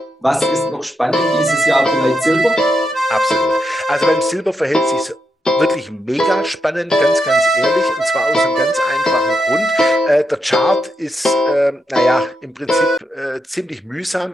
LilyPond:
<<
  \new Staff \with { instrumentName = "Accordion" } { \time 4/4 \key a \minor \tempo 4 = 166 r2. d''4 | e''4 c''4 e''4 d''4 | c''4. c''2 r8 | r1 |
r2. d''4 | e''4 c''4 e''4 e''8 d''8 | c''4. e''2 r8 | r1 |
r2. b'4 | }
  \new Staff \with { instrumentName = "Clean electric guitar" } { \time 4/4 \key a \minor r4 <e' a' c''>8 r4. <e' a' c''>8 r8 | r4 <e' a' c''>8 r4. <e' a' c''>8 r8 | r4 <e' a' c''>8 r4. <e' a' c''>8 r8 | r4 <e' g' c''>8 r4. <e' g' c''>8 r8 |
r4 <e' gis' b'>8 r4. <e' gis' d''>8 r8 | r4 <e' a' c''>8 r4. <e' a' c''>8 r8 | r4 <e' a' c''>8 r4. <e' a' c''>8 r8 | r4 <e' g' c''>8 r4. <e' g' c''>8 r8 |
r4 <e' a' c''>8 r4. <e' a' c''>8 r8 | }
>>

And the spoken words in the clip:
Was ist noch spannend dieses Jahr? Vielleicht Silber? Absolut. Also beim Silber verhält sich wirklich mega spannend, ganz, ganz ehrlich, und zwar aus einem ganz einfachen Grund. Äh, der Chart ist, äh, naja, im Prinzip äh, ziemlich mühsam.